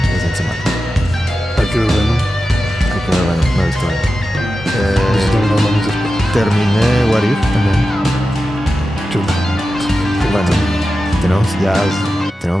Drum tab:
RD |x-x-x-x-x-x-x-x-|x-x-x-x-x-x-----|x-x-x-x-x-x-x-x-|x-x-x-x-x-x-x-x-|
SD |---oo-------o---|----o---------o-|---oo-------o---|----o-------o---|
T1 |----------------|------------o---|----------------|----------------|
FT |----------------|---------------o|----------------|----------------|
BD |o-----o---o-----|o-o---o---o-----|o-o-----o-------|o-o-----o-------|

RD |x-x-x-x-x-x-x-x-|
SD |----o-------o---|
T1 |----------------|
FT |----------------|
BD |o-o-----o-------|